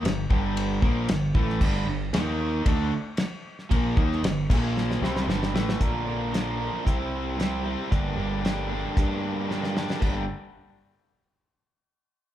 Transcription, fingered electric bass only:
0, 0, Header, 1, 2, 480
1, 0, Start_track
1, 0, Key_signature, -2, "minor"
1, 0, Tempo, 525394
1, 1474, Time_signature, 4, 2, 24, 8
1, 11278, End_track
2, 0, Start_track
2, 0, Title_t, "Fingered electric bass"
2, 0, Program_c, 0, 33
2, 32, Note_on_c, 0, 31, 85
2, 256, Note_off_c, 0, 31, 0
2, 275, Note_on_c, 0, 31, 93
2, 721, Note_off_c, 0, 31, 0
2, 751, Note_on_c, 0, 34, 105
2, 976, Note_off_c, 0, 34, 0
2, 1001, Note_on_c, 0, 31, 89
2, 1221, Note_off_c, 0, 31, 0
2, 1233, Note_on_c, 0, 33, 100
2, 1456, Note_off_c, 0, 33, 0
2, 1473, Note_on_c, 0, 31, 97
2, 1696, Note_off_c, 0, 31, 0
2, 1710, Note_on_c, 0, 31, 82
2, 1934, Note_off_c, 0, 31, 0
2, 1948, Note_on_c, 0, 39, 102
2, 2395, Note_off_c, 0, 39, 0
2, 2430, Note_on_c, 0, 38, 96
2, 2654, Note_off_c, 0, 38, 0
2, 3393, Note_on_c, 0, 34, 99
2, 3614, Note_off_c, 0, 34, 0
2, 3627, Note_on_c, 0, 39, 99
2, 3851, Note_off_c, 0, 39, 0
2, 3862, Note_on_c, 0, 31, 79
2, 4088, Note_off_c, 0, 31, 0
2, 4109, Note_on_c, 0, 34, 93
2, 4555, Note_off_c, 0, 34, 0
2, 4586, Note_on_c, 0, 36, 101
2, 4808, Note_off_c, 0, 36, 0
2, 4814, Note_on_c, 0, 31, 101
2, 5044, Note_off_c, 0, 31, 0
2, 5061, Note_on_c, 0, 33, 94
2, 5288, Note_off_c, 0, 33, 0
2, 5305, Note_on_c, 0, 34, 91
2, 6113, Note_off_c, 0, 34, 0
2, 6274, Note_on_c, 0, 36, 95
2, 7080, Note_off_c, 0, 36, 0
2, 7234, Note_on_c, 0, 31, 92
2, 7435, Note_off_c, 0, 31, 0
2, 7473, Note_on_c, 0, 31, 80
2, 8078, Note_off_c, 0, 31, 0
2, 8197, Note_on_c, 0, 43, 93
2, 9003, Note_off_c, 0, 43, 0
2, 9149, Note_on_c, 0, 31, 97
2, 9376, Note_off_c, 0, 31, 0
2, 11278, End_track
0, 0, End_of_file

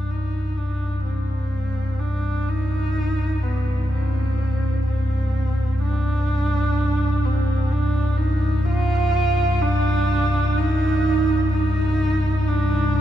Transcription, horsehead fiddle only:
0, 0, Header, 1, 2, 480
1, 0, Start_track
1, 0, Key_signature, -3, "minor"
1, 0, Tempo, 952381
1, 53, Time_signature, 4, 2, 24, 8
1, 6556, End_track
2, 0, Start_track
2, 0, Title_t, "Horsehead fiddle"
2, 0, Program_c, 0, 110
2, 0, Note_on_c, 0, 62, 70
2, 50, Note_on_c, 0, 63, 70
2, 58, Note_off_c, 0, 62, 0
2, 289, Note_on_c, 0, 62, 74
2, 296, Note_off_c, 0, 63, 0
2, 522, Note_off_c, 0, 62, 0
2, 525, Note_on_c, 0, 60, 72
2, 1006, Note_on_c, 0, 62, 79
2, 1013, Note_off_c, 0, 60, 0
2, 1251, Note_on_c, 0, 63, 89
2, 1258, Note_off_c, 0, 62, 0
2, 1728, Note_on_c, 0, 59, 73
2, 1736, Note_off_c, 0, 63, 0
2, 1971, Note_off_c, 0, 59, 0
2, 1975, Note_on_c, 0, 60, 76
2, 2434, Note_off_c, 0, 60, 0
2, 2449, Note_on_c, 0, 60, 73
2, 2911, Note_off_c, 0, 60, 0
2, 2932, Note_on_c, 0, 62, 87
2, 3653, Note_on_c, 0, 60, 72
2, 3661, Note_off_c, 0, 62, 0
2, 3889, Note_on_c, 0, 62, 76
2, 3897, Note_off_c, 0, 60, 0
2, 4119, Note_on_c, 0, 63, 78
2, 4126, Note_off_c, 0, 62, 0
2, 4359, Note_on_c, 0, 65, 89
2, 4367, Note_off_c, 0, 63, 0
2, 4848, Note_on_c, 0, 62, 92
2, 4855, Note_off_c, 0, 65, 0
2, 5328, Note_on_c, 0, 63, 86
2, 5336, Note_off_c, 0, 62, 0
2, 5803, Note_off_c, 0, 63, 0
2, 5806, Note_on_c, 0, 63, 87
2, 6284, Note_on_c, 0, 62, 77
2, 6292, Note_off_c, 0, 63, 0
2, 6556, Note_off_c, 0, 62, 0
2, 6556, End_track
0, 0, End_of_file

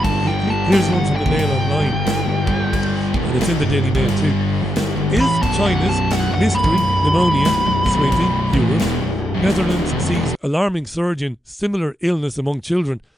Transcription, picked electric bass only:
0, 0, Header, 1, 2, 480
1, 0, Start_track
1, 0, Key_signature, 2, "minor"
1, 0, Tempo, 673401
1, 31, Time_signature, 4, 2, 24, 8
1, 7380, End_track
2, 0, Start_track
2, 0, Title_t, "Picked electric bass"
2, 0, Program_c, 0, 34
2, 32, Note_on_c, 0, 31, 94
2, 630, Note_off_c, 0, 31, 0
2, 656, Note_on_c, 0, 31, 81
2, 793, Note_off_c, 0, 31, 0
2, 797, Note_on_c, 0, 31, 82
2, 888, Note_off_c, 0, 31, 0
2, 899, Note_on_c, 0, 28, 96
2, 978, Note_off_c, 0, 28, 0
2, 982, Note_on_c, 0, 31, 83
2, 1259, Note_off_c, 0, 31, 0
2, 1272, Note_on_c, 0, 31, 86
2, 1365, Note_off_c, 0, 31, 0
2, 1371, Note_on_c, 0, 31, 79
2, 1454, Note_off_c, 0, 31, 0
2, 1459, Note_on_c, 0, 31, 82
2, 1601, Note_off_c, 0, 31, 0
2, 1611, Note_on_c, 0, 31, 83
2, 1751, Note_off_c, 0, 31, 0
2, 1766, Note_on_c, 0, 31, 87
2, 2217, Note_off_c, 0, 31, 0
2, 2242, Note_on_c, 0, 28, 88
2, 2418, Note_off_c, 0, 28, 0
2, 2426, Note_on_c, 0, 35, 92
2, 2565, Note_off_c, 0, 35, 0
2, 2573, Note_on_c, 0, 31, 76
2, 2799, Note_off_c, 0, 31, 0
2, 2814, Note_on_c, 0, 31, 88
2, 3269, Note_off_c, 0, 31, 0
2, 3296, Note_on_c, 0, 31, 89
2, 3385, Note_off_c, 0, 31, 0
2, 3392, Note_on_c, 0, 31, 89
2, 3529, Note_off_c, 0, 31, 0
2, 3535, Note_on_c, 0, 31, 79
2, 3673, Note_off_c, 0, 31, 0
2, 3685, Note_on_c, 0, 33, 96
2, 3859, Note_off_c, 0, 33, 0
2, 3871, Note_on_c, 0, 23, 104
2, 4470, Note_off_c, 0, 23, 0
2, 4500, Note_on_c, 0, 23, 80
2, 4636, Note_off_c, 0, 23, 0
2, 4645, Note_on_c, 0, 23, 91
2, 4733, Note_off_c, 0, 23, 0
2, 4736, Note_on_c, 0, 33, 99
2, 4825, Note_off_c, 0, 33, 0
2, 4834, Note_on_c, 0, 23, 75
2, 5106, Note_off_c, 0, 23, 0
2, 5124, Note_on_c, 0, 23, 80
2, 5212, Note_off_c, 0, 23, 0
2, 5226, Note_on_c, 0, 23, 84
2, 5310, Note_off_c, 0, 23, 0
2, 5320, Note_on_c, 0, 23, 96
2, 5453, Note_off_c, 0, 23, 0
2, 5469, Note_on_c, 0, 23, 90
2, 5601, Note_off_c, 0, 23, 0
2, 5604, Note_on_c, 0, 23, 92
2, 6057, Note_off_c, 0, 23, 0
2, 6084, Note_on_c, 0, 33, 87
2, 6259, Note_off_c, 0, 33, 0
2, 6279, Note_on_c, 0, 28, 92
2, 6413, Note_off_c, 0, 28, 0
2, 6431, Note_on_c, 0, 23, 77
2, 6649, Note_off_c, 0, 23, 0
2, 6667, Note_on_c, 0, 23, 100
2, 6751, Note_off_c, 0, 23, 0
2, 6759, Note_on_c, 0, 26, 107
2, 7029, Note_off_c, 0, 26, 0
2, 7050, Note_on_c, 0, 28, 106
2, 7135, Note_off_c, 0, 28, 0
2, 7147, Note_on_c, 0, 29, 95
2, 7230, Note_off_c, 0, 29, 0
2, 7240, Note_on_c, 0, 28, 108
2, 7373, Note_off_c, 0, 28, 0
2, 7380, End_track
0, 0, End_of_file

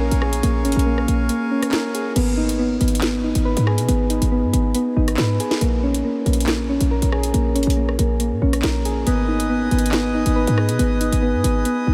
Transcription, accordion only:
0, 0, Header, 1, 2, 480
1, 0, Start_track
1, 0, Tempo, 431655
1, 481, Time_signature, 4, 2, 24, 8
1, 13268, End_track
2, 0, Start_track
2, 0, Title_t, "Accordion"
2, 0, Program_c, 0, 21
2, 0, Note_on_c, 0, 70, 90
2, 0, Note_on_c, 0, 77, 80
2, 0, Note_on_c, 0, 80, 81
2, 0, Note_on_c, 0, 85, 94
2, 2357, Note_off_c, 0, 80, 0
2, 2363, Note_off_c, 0, 70, 0
2, 2363, Note_off_c, 0, 77, 0
2, 2363, Note_off_c, 0, 85, 0
2, 10081, Note_on_c, 0, 71, 89
2, 10081, Note_on_c, 0, 75, 80
2, 10081, Note_on_c, 0, 80, 80
2, 10081, Note_on_c, 0, 87, 100
2, 13268, Note_off_c, 0, 71, 0
2, 13268, Note_off_c, 0, 75, 0
2, 13268, Note_off_c, 0, 80, 0
2, 13268, Note_off_c, 0, 87, 0
2, 13268, End_track
0, 0, End_of_file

